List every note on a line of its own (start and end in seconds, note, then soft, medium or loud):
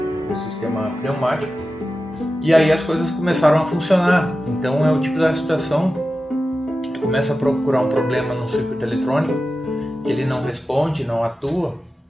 0.00 0.29 D2 medium
0.00 0.29 C3 medium
0.00 0.29 F#3 medium
0.00 0.28 D4 medium
0.00 0.29 F#4 medium
0.00 0.31 A4 medium
0.29 2.56 B2 medium
0.29 1.79 G3 medium
0.29 2.55 G3 medium
0.29 2.55 A3 medium
0.29 1.02 G4 medium
0.66 2.18 B3 medium
1.04 2.54 G4 medium
1.41 2.57 A4 medium
1.81 2.57 G3 medium
2.20 2.57 B3 medium
2.56 4.07 G3 medium
2.56 3.28 G4 medium
2.96 4.46 B3 medium
3.31 4.83 D4 medium
3.31 4.03 B4 medium
3.71 4.79 G4 medium
4.07 4.83 G3 medium
4.07 4.78 A4 medium
4.47 4.83 B3 medium
4.80 5.56 G4 medium
4.84 6.29 C4 medium
5.22 6.66 E4 medium
5.58 7.04 G4 medium
5.95 7.05 C5 medium
6.30 7.04 C4 medium
6.68 7.04 E4 medium
7.02 8.52 A3 medium
7.02 7.80 A4 medium
7.42 8.91 C4 medium
7.78 9.30 E4 medium
7.78 7.98 C5 medium
7.96 8.55 B4 loud
8.15 8.51 A4 medium
8.52 9.29 A3 medium
8.52 9.31 A4 medium
8.92 9.30 C4 medium
9.29 10.50 D3 medium
9.29 10.08 B4 medium
9.67 10.50 A3 medium
10.05 10.50 D4 medium
10.05 10.50 A4 medium
10.43 10.50 F#4 medium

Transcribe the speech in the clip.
no sistema pneumático e aí as coisas começaram a funcionar. Então é o tipo da situação que tu começa a procurar um problema no circuito eletrônico que ele não responde, não atua